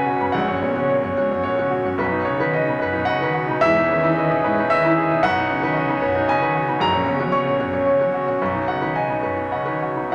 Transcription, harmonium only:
Already playing: C#4 F#4 B4
0.35 C#5
2.00 C#4 B4
3.61 G#4
5.24 F#4 C#5
6.82 C#4
8.42 C#5
10.11 B3 G#4

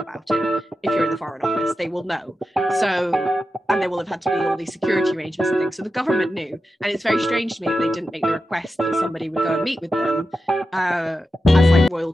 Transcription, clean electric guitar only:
0.01 muted clean electric guitar stroke
0.15 muted clean electric guitar stroke
0.30 E4 A4 D5
0.43 E4 A4 D5
0.58 muted clean electric guitar stroke
0.72 muted clean electric guitar stroke
0.86 E4 A4 D5
0.99 E4 A4 D5
1.14 muted clean electric guitar stroke
1.28 muted clean electric guitar stroke
1.43 E4 A4 E5
1.56 E4 A4 D5
1.71 muted clean electric guitar stroke
1.84 muted clean electric guitar stroke
2.00 muted clean electric guitar stroke
2.28 muted clean electric guitar stroke
2.41 muted clean electric guitar stroke
2.56 G4 C#5 F#5
2.69 G4 C#5 F#5
2.84 muted clean electric guitar stroke
2.98 muted clean electric guitar stroke
3.13 G4 C#5 F#5
3.25 G4 C#5 F#5
3.41 muted clean electric guitar stroke
3.55 muted clean electric guitar stroke
3.69 G4 C#5 G5
3.83 muted clean electric guitar stroke
3.98 muted clean electric guitar stroke
4.11 muted clean electric guitar stroke
4.26 G4 C#5 F#5
4.39 G4 C#5 G5
4.54 muted clean electric guitar stroke
4.68 muted clean electric guitar stroke
4.83 E4 F#4 C#5
4.96 E4 F#4 C#5
5.11 muted clean electric guitar stroke
5.24 muted clean electric guitar stroke
5.39 E4 F#4 C#5
5.52 E4 F#4 C#5
5.67 muted clean electric guitar stroke
5.81 muted clean electric guitar stroke
5.96 muted clean electric guitar stroke
6.09 E4 F#4 C#5
6.24 muted clean electric guitar stroke
6.37 muted clean electric guitar stroke
6.52 muted clean electric guitar stroke
6.81 muted clean electric guitar stroke
6.94 muted clean electric guitar stroke
7.09 E4 A4 C#5
7.22 E4 A4 C#5
7.37 muted clean electric guitar stroke
7.51 muted clean electric guitar stroke
7.66 E4 A4 C#5
7.79 E4 A4 C#5
7.94 muted clean electric guitar stroke
8.07 muted clean electric guitar stroke
8.23 E4 A4 E5
8.36 muted clean electric guitar stroke
8.51 muted clean electric guitar stroke
8.64 muted clean electric guitar stroke
8.79 E4 A4 C#5
8.92 E4 A4 E5
9.07 muted clean electric guitar stroke
9.20 muted clean electric guitar stroke
9.36 E4 A4 D5
9.49 E4 A4 D5
9.64 muted clean electric guitar stroke
9.77 muted clean electric guitar stroke
9.92 E4 A4 D5
10.05 E4 A4 D5
10.20 muted clean electric guitar stroke
10.33 muted clean electric guitar stroke
10.48 G4 C#5 G5
10.62 muted clean electric guitar stroke
10.77 muted clean electric guitar stroke
10.90 muted clean electric guitar stroke
11.05 muted clean electric guitar stroke
11.34 muted clean electric guitar stroke

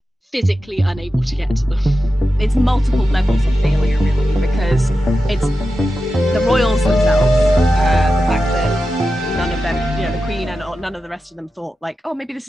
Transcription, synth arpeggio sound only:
0.43 G2
0.78 G2
1.14 C3
1.50 A#2
1.86 D3
2.21 G2
2.57 G2
2.93 C3
3.28 A#2
3.64 D3
4.00 G2
4.36 G2
4.71 C3
5.07 A#2
5.43 D3
5.79 G2
6.14 F2
6.50 A2
6.85 A2
7.21 C3
7.57 F2
7.92 F2
8.28 A2
8.64 A2
9.00 A#2
9.36 D#2
9.71 D#2
10.07 A2
10.43 G2
10.79 D#2
11.14 D#3
11.50 A#2

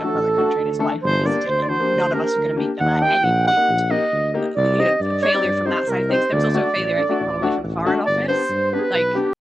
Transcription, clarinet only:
Already playing: A4
1.06 C5
1.26 D5
1.50 C5
1.62 D5
1.69 C5
2.14 A#4
2.80 F#5
3.03 G5
3.24 F#5
3.47 F#5
3.91 D#5
4.57 D5
4.79 D#5
4.94 D#5
5.01 D5
5.23 D5
5.66 C5
5.90 A#4
6.12 C5
6.33 D5
8.06 D5
8.28 C5
8.73 B4
8.79 G#4 B4
8.94 B4
9.15 G4

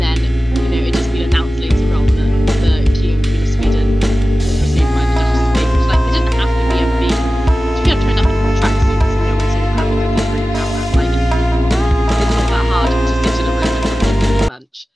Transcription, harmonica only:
4.79 G#4
5.55 C5
6.33 A#4
7.10 G#4
7.49 A4
10.94 F4
11.72 G#4
12.49 A#4
12.88 C5
14.04 C#4 F4 A#4

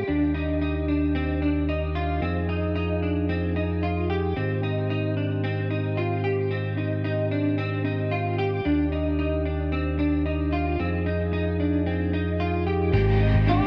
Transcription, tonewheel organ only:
0.08 D#2 D#3 D4 G4
2.22 F2 F3 D#4 G#4
4.37 G#2 D#3 C4 G4
8.65 D#2 D#3 D4
10.80 F2 F3 D#4 G#4
12.94 G#3 C4 G4

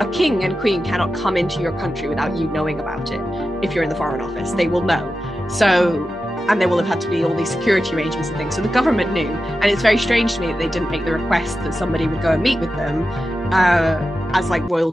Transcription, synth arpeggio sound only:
0.00 G3
0.14 G2
0.29 G2
0.43 D3
0.71 C3
0.85 G2
0.99 G2
1.13 D4
1.42 D3
1.56 D3
1.70 G2
1.84 C3
2.13 G2
2.27 G3
2.41 G2
2.55 G2
2.69 D3
2.97 C3
3.12 G2
3.26 G2
3.40 D4
3.68 D3
3.82 D3
3.96 G2
4.10 C3
4.39 G2
4.53 G3
4.67 G2
4.81 G2
4.96 D3
5.24 C3
5.38 G2
5.52 G2
5.66 D4
5.80 G3
5.94 G2
6.09 G2
6.23 A#2
6.37 D4
6.65 G2
6.79 G3
6.94 G2
7.08 G2
7.22 D3
7.36 G2
7.50 C3
7.64 G2
7.78 G2
7.93 D4
8.21 D3
8.35 D3
8.49 G2
8.63 C3
8.92 G2
9.06 G3
9.20 G2
9.34 G2
9.48 D3
9.62 G2
9.77 C3
9.91 G2
10.05 G2
10.19 D4
10.47 D3
10.61 D3
10.76 G2
10.90 C3
11.18 G2
11.32 G3
11.46 G2
11.61 G2
11.75 D3
11.89 G2
12.03 C3
12.17 G2
12.31 G2
12.45 D4
12.74 D3
12.88 D3
13.02 G2
13.16 C3
13.44 G2
13.59 G3
13.73 G2
13.87 G2
14.01 D3
14.15 G2
14.29 C3
14.43 G2
14.58 G2

